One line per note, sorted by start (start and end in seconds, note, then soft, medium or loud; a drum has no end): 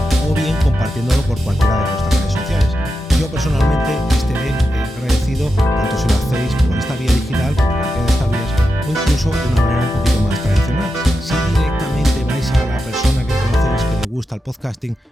0.00 1.56 E3 medium
0.00 1.57 E4 medium
0.00 1.57 G4 medium
0.00 1.58 D5 medium
0.00 muted clean electric guitar stroke soft
0.11 muted clean electric guitar stroke soft
0.11 kick loud
0.11 snare loud
0.11 clap medium
0.11 closed hi-hat medium
0.11 tambourine medium
0.24 0.34 G1 medium
0.24 muted clean electric guitar stroke medium
0.36 0.50 G3 medium
0.36 0.49 D4 medium
0.36 0.48 E4 medium
0.36 0.47 B4 loud
0.36 open hi-hat medium
0.49 0.59 A1 medium
0.49 0.60 G3 soft
0.49 0.61 D4 medium
0.49 0.61 E4 soft
0.49 0.61 B4 medium
0.60 0.81 G1 medium
0.60 muted clean electric guitar stroke soft
0.60 kick loud
0.60 closed hi-hat medium
0.74 0.85 G3 medium
0.74 0.85 D4 medium
0.74 0.86 E4 medium
0.74 0.87 B4 medium
0.85 muted clean electric guitar stroke soft
0.85 open hi-hat medium
0.99 muted clean electric guitar stroke soft
1.11 muted clean electric guitar stroke soft
1.11 kick medium
1.11 snare loud
1.11 clap medium
1.11 closed hi-hat medium
1.11 tambourine medium
1.24 1.34 G1 medium
1.24 muted clean electric guitar stroke soft
1.36 1.46 E1 medium
1.36 open hi-hat medium
1.49 1.59 F#1 loud
1.49 muted clean electric guitar stroke soft
1.59 1.81 E1 loud
1.59 3.55 E3 medium
1.59 3.56 E4 medium
1.59 3.56 G4 medium
1.59 3.57 D5 medium
1.59 muted clean electric guitar stroke soft
1.59 kick loud
1.59 closed hi-hat medium
1.74 1.85 G3 medium
1.74 1.85 D4 medium
1.74 1.86 E4 medium
1.74 1.87 B4 medium
1.85 2.01 G3 medium
1.85 1.99 D4 medium
1.85 1.98 E4 medium
1.85 1.98 D5 medium
1.85 open hi-hat medium
1.99 2.09 E1 medium
1.99 muted clean electric guitar stroke soft
2.11 muted clean electric guitar stroke soft
2.11 kick loud
2.11 snare loud
2.11 clap medium
2.11 closed hi-hat medium
2.11 tambourine medium
2.24 2.33 G1 medium
2.24 muted clean electric guitar stroke soft
2.35 2.49 G3 medium
2.35 2.49 D4 medium
2.35 2.48 E4 medium
2.35 2.47 B4 loud
2.35 open hi-hat medium
2.48 2.58 G1 medium
2.48 2.60 G3 soft
2.48 2.61 D4 medium
2.48 2.61 E4 medium
2.48 2.62 B4 medium
2.61 2.81 B1 medium
2.61 muted clean electric guitar stroke soft
2.61 kick loud
2.61 closed hi-hat medium
2.73 2.85 G3 medium
2.73 2.86 D4 medium
2.73 2.87 E4 medium
2.73 2.87 B4 medium
2.85 3.01 G3 medium
2.85 3.00 D4 medium
2.85 2.99 E4 medium
2.85 2.98 B4 medium
2.85 open hi-hat medium
2.99 muted clean electric guitar stroke soft
3.10 3.20 E2 loud
3.10 kick loud
3.10 snare loud
3.10 clap medium
3.10 closed hi-hat medium
3.10 tambourine loud
3.24 muted clean electric guitar stroke medium
3.36 3.45 B1 medium
3.36 3.56 G3 medium
3.36 3.49 D4 medium
3.36 3.48 E4 medium
3.36 3.47 B4 loud
3.36 open hi-hat medium
3.48 3.58 G1 medium
3.48 muted clean electric guitar stroke soft
3.58 3.80 A1 loud
3.58 5.54 A3 medium
3.58 5.55 E4 medium
3.58 5.55 G4 medium
3.58 5.56 C5 medium
3.58 muted clean electric guitar stroke soft
3.58 kick medium
3.58 closed hi-hat medium
3.73 3.85 C4 medium
3.73 3.85 E4 medium
3.73 3.86 G4 medium
3.73 3.87 C5 medium
3.85 4.00 C4 medium
3.85 3.98 E4 medium
3.85 3.98 G4 medium
3.85 3.97 C5 medium
3.85 open hi-hat medium
3.98 4.08 A1 medium
3.98 muted clean electric guitar stroke soft
4.10 muted clean electric guitar stroke soft
4.10 kick loud
4.10 snare loud
4.10 clap medium
4.10 closed hi-hat medium
4.10 tambourine medium
4.22 4.32 B1 medium
4.22 muted clean electric guitar stroke soft
4.35 4.48 C4 medium
4.35 4.48 E4 medium
4.35 4.47 G4 loud
4.35 4.46 C5 loud
4.35 open hi-hat medium
4.47 4.57 C2 medium
4.47 4.59 C4 soft
4.47 4.59 E4 medium
4.47 4.60 G4 medium
4.47 4.60 C5 medium
4.60 4.80 B1 medium
4.60 muted clean electric guitar stroke soft
4.60 kick loud
4.60 closed hi-hat medium
4.72 4.83 C4 medium
4.72 4.84 E4 medium
4.72 4.84 G4 medium
4.72 4.85 C5 medium
4.84 muted clean electric guitar stroke soft
4.84 open hi-hat medium
4.96 muted clean electric guitar stroke soft
5.09 muted clean electric guitar stroke soft
5.09 kick medium
5.09 snare loud
5.09 clap medium
5.09 closed hi-hat medium
5.09 tambourine medium
5.22 5.32 B1 medium
5.22 muted clean electric guitar stroke medium
5.35 5.44 F#1 medium
5.35 open hi-hat medium
5.47 5.57 G1 medium
5.47 muted clean electric guitar stroke soft
5.57 5.79 A1 loud
5.57 7.53 A3 medium
5.57 7.54 E4 medium
5.57 7.54 G4 medium
5.57 5.66 B4 medium
5.57 muted clean electric guitar stroke soft
5.57 kick loud
5.57 closed hi-hat medium
5.66 7.58 C5 medium
5.71 5.82 C4 medium
5.71 5.84 E4 medium
5.71 5.84 G4 medium
5.71 5.85 C5 medium
5.84 5.99 C4 medium
5.84 5.97 E4 medium
5.84 5.96 G4 medium
5.84 5.96 D5 medium
5.84 open hi-hat medium
5.97 6.07 A1 loud
5.97 muted clean electric guitar stroke soft
6.09 muted clean electric guitar stroke soft
6.09 kick loud
6.09 snare loud
6.09 clap medium
6.09 closed hi-hat medium
6.09 tambourine medium
6.21 6.32 C2 medium
6.21 muted clean electric guitar stroke soft
6.34 6.47 C4 medium
6.34 6.46 E4 medium
6.34 6.46 G4 medium
6.34 6.45 C5 medium
6.34 open hi-hat medium
6.46 6.57 C2 medium
6.46 6.58 C4 soft
6.46 6.59 E4 medium
6.46 6.59 G4 medium
6.46 6.59 C5 medium
6.59 6.79 E2 medium
6.59 muted clean electric guitar stroke soft
6.59 kick loud
6.59 closed hi-hat medium
6.72 6.82 C4 medium
6.72 6.83 E4 medium
6.72 6.84 G4 medium
6.72 6.84 C5 medium
6.83 6.98 C4 medium
6.83 6.96 E4 medium
6.83 6.96 G4 medium
6.83 6.95 C5 medium
6.83 open hi-hat medium
6.96 muted clean electric guitar stroke soft
7.08 7.18 A2 loud
7.08 kick loud
7.08 snare loud
7.08 clap medium
7.08 closed hi-hat medium
7.08 tambourine medium
7.21 muted clean electric guitar stroke soft
7.33 7.44 E2 loud
7.33 7.52 C4 medium
7.33 7.46 E4 medium
7.33 7.46 G4 medium
7.33 7.45 C5 medium
7.33 open hi-hat medium
7.46 7.56 F#1 medium
7.46 muted clean electric guitar stroke soft
7.56 7.78 E1 loud
7.56 9.52 E3 medium
7.56 9.52 E4 medium
7.56 9.53 G4 medium
7.56 9.53 D5 medium
7.56 muted clean electric guitar stroke soft
7.56 kick loud
7.56 closed hi-hat medium
7.70 7.82 G3 medium
7.70 7.83 D4 medium
7.70 7.83 E4 medium
7.70 7.84 B4 medium
7.83 7.98 G3 medium
7.83 7.96 D4 medium
7.83 7.95 E4 medium
7.83 7.95 B4 medium
7.83 open hi-hat medium
7.95 8.05 E1 loud
7.95 muted clean electric guitar stroke soft
8.08 muted clean electric guitar stroke soft
8.08 kick loud
8.08 snare loud
8.08 clap medium
8.08 closed hi-hat medium
8.08 tambourine medium
8.20 8.30 G1 medium
8.20 muted clean electric guitar stroke medium
8.33 8.46 G3 medium
8.33 8.45 D4 medium
8.33 8.44 E4 medium
8.33 8.44 B4 medium
8.33 open hi-hat medium
8.45 8.55 A1 medium
8.45 8.56 G3 soft
8.45 8.56 D4 medium
8.45 8.57 E4 medium
8.45 8.58 B4 medium
8.57 8.78 G1 loud
8.57 8.65 B3 medium
8.57 8.65 E4 medium
8.57 8.65 G4 medium
8.57 8.65 B4 medium
8.57 muted clean electric guitar stroke soft
8.57 kick loud
8.57 closed hi-hat medium
8.70 8.81 G3 medium
8.70 8.82 D4 medium
8.70 8.82 E4 medium
8.70 8.82 B4 medium
8.82 muted clean electric guitar stroke soft
8.82 open hi-hat medium
8.95 9.03 B3 loud
8.95 9.03 E4 loud
8.95 9.03 G4 medium
8.95 9.03 B4 loud
8.95 muted clean electric guitar stroke soft
9.07 muted clean electric guitar stroke soft
9.07 kick loud
9.07 snare loud
9.07 clap medium
9.07 closed hi-hat medium
9.07 tambourine medium
9.20 9.30 G1 medium
9.20 muted clean electric guitar stroke medium
9.32 9.42 E1 medium
9.32 9.48 B3 medium
9.32 9.48 E4 medium
9.32 9.48 G4 medium
9.32 9.48 B4 loud
9.32 open hi-hat medium
9.45 9.54 F#1 loud
9.45 muted clean electric guitar stroke soft
9.56 9.77 E1 loud
9.56 11.51 E3 medium
9.56 11.51 E4 medium
9.56 11.52 G4 medium
9.56 11.52 D5 medium
9.56 muted clean electric guitar stroke soft
9.56 kick loud
9.56 closed hi-hat medium
9.68 9.80 G3 medium
9.68 9.80 D4 medium
9.68 9.81 E4 medium
9.68 9.82 B4 medium
9.81 9.96 G3 medium
9.81 9.94 D4 medium
9.81 9.93 E4 medium
9.81 9.94 D5 medium
9.81 open hi-hat medium
9.94 10.04 E1 medium
9.94 muted clean electric guitar stroke medium
10.06 muted clean electric guitar stroke soft
10.06 kick loud
10.06 snare loud
10.06 clap medium
10.06 closed hi-hat medium
10.06 tambourine medium
10.19 10.29 G1 medium
10.19 muted clean electric guitar stroke soft
10.31 10.44 G3 medium
10.31 10.44 D4 medium
10.31 10.43 E4 loud
10.31 10.42 B4 loud
10.31 open hi-hat medium
10.43 10.54 G1 medium
10.43 10.55 G3 medium
10.43 10.55 D4 medium
10.43 10.55 E4 medium
10.43 10.56 B4 medium
10.56 10.76 B1 medium
10.56 10.64 B3 medium
10.56 10.64 E4 medium
10.56 10.64 G4 medium
10.56 10.64 B4 medium
10.56 muted clean electric guitar stroke soft
10.56 kick loud
10.56 closed hi-hat medium
10.68 10.80 G3 medium
10.68 10.80 D4 medium
10.68 10.81 E4 medium
10.68 10.82 B4 loud
10.80 10.96 G3 medium
10.80 10.93 D4 medium
10.80 10.93 E4 medium
10.80 10.92 B4 medium
10.80 open hi-hat medium
10.93 11.01 B3 medium
10.93 11.01 E4 medium
10.93 11.01 G4 medium
10.93 11.01 B4 loud
10.93 muted clean electric guitar stroke soft
11.06 11.16 E2 loud
11.06 kick medium
11.06 snare loud
11.06 clap medium
11.06 closed hi-hat medium
11.06 tambourine medium
11.18 muted clean electric guitar stroke medium
11.30 11.40 B1 medium
11.30 11.49 G3 medium
11.30 11.47 B3 medium
11.30 11.43 D4 medium
11.30 11.47 E4 medium
11.30 11.43 E4 medium
11.30 11.47 G4 loud
11.30 11.47 B4 loud
11.30 11.42 B4 medium
11.30 open hi-hat medium
11.43 11.53 G1 medium
11.43 muted clean electric guitar stroke medium
11.53 11.75 A1 loud
11.53 13.49 A3 medium
11.53 13.49 E4 medium
11.53 13.50 G4 medium
11.53 13.50 C5 medium
11.53 muted clean electric guitar stroke soft
11.53 kick loud
11.53 closed hi-hat medium
11.67 11.79 G3 medium
11.67 11.80 C4 medium
11.67 11.80 E4 medium
11.67 11.81 A4 medium
11.79 11.95 G3 medium
11.79 11.92 C4 medium
11.79 11.91 E4 medium
11.79 11.90 A4 medium
11.79 open hi-hat medium
11.91 12.02 A1 loud
11.91 muted clean electric guitar stroke soft
12.04 muted clean electric guitar stroke soft
12.04 kick loud
12.04 snare loud
12.04 clap medium
12.04 closed hi-hat medium
12.04 tambourine medium
12.16 12.27 B1 medium
12.16 muted clean electric guitar stroke soft
12.29 12.41 G3 medium
12.29 12.41 C4 medium
12.29 12.40 E4 medium
12.29 12.39 A4 medium
12.29 open hi-hat medium
12.40 12.52 C2 medium
12.40 12.53 G3 medium
12.40 12.53 C4 medium
12.40 12.54 E4 medium
12.40 12.54 A4 medium
12.54 12.74 B1 loud
12.54 12.63 C4 medium
12.54 12.63 G4 medium
12.54 12.63 A4 medium
12.54 12.63 C5 medium
12.54 muted clean electric guitar stroke soft
12.54 kick loud
12.54 closed hi-hat medium
12.66 12.78 G3 medium
12.66 12.78 C4 medium
12.66 12.78 E4 medium
12.66 12.79 A4 medium
12.79 muted clean electric guitar stroke soft
12.79 open hi-hat medium
12.91 13.00 C4 loud
12.91 13.00 G4 loud
12.91 13.00 A4 medium
12.91 13.00 C5 loud
12.91 muted clean electric guitar stroke soft
13.03 muted clean electric guitar stroke soft
13.03 kick loud
13.03 snare loud
13.03 clap medium
13.03 closed hi-hat medium
13.03 tambourine medium
13.16 13.26 B1 medium
13.16 muted clean electric guitar stroke soft
13.29 13.41 F#1 medium
13.29 13.50 C4 loud
13.29 13.50 G4 medium
13.29 13.50 A4 medium
13.29 13.50 C5 loud
13.29 open hi-hat medium
13.41 13.51 G1 medium
13.41 muted clean electric guitar stroke soft
13.52 13.74 A1 loud
13.52 14.05 A3 medium
13.52 14.05 E4 medium
13.52 14.05 G4 medium
13.52 14.05 C5 medium
13.52 muted clean electric guitar stroke soft
13.52 kick loud
13.52 closed hi-hat medium
13.66 13.77 G3 medium
13.66 13.78 C4 medium
13.66 13.78 E4 medium
13.66 13.79 A4 medium
13.78 13.98 A1 loud
13.78 13.93 G3 medium
13.78 13.90 C4 medium
13.78 13.90 E4 medium
13.78 13.90 B4 medium
13.78 open hi-hat medium
13.90 muted clean electric guitar stroke soft